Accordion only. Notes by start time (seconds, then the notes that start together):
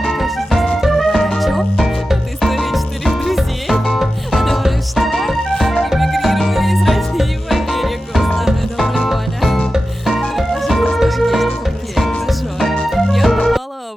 Already playing: A#5
0.19 A#5
0.36 G5
0.52 F5
0.83 D5
0.99 D#5
1.32 D#5
4.97 A#5
5.29 A#5
5.45 G5
5.71 F5
5.82 G5
5.92 G5
6.56 A#5
10.06 A#5
10.22 G#5
10.38 F5
10.54 C#5
10.70 A#4
10.81 A4
10.86 A#4
12.60 A#5
12.76 A#5
12.92 F5
13.09 C#5
13.24 A#4
13.36 A4
13.41 A#4